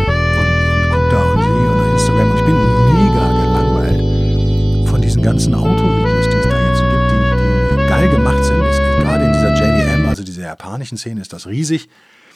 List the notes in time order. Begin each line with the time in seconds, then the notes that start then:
Already playing: A4
0.07 E1 B3 D4 F#4 G#4 D5
0.95 B4
1.34 A1 B4
2.62 B1
2.97 A4
3.91 G#1
5.17 A1 B3 C#4 E4 G4
5.64 A4
6.05 B4
6.44 B1
6.50 C#5
7.34 B4
7.71 C#2
7.77 C#5
8.18 B4
8.61 C#5
8.98 D2
9.04 E5
9.86 D5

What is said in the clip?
und, und gucke da und sehe und Instagram und ich bin mega gelangweilt von diesen ganzen Autovideos, die es da jetzt so gibt, die, die geil gemacht sind. Es ist gerade in dieser JDM, also dieser japanischen Szene, ist das riesig,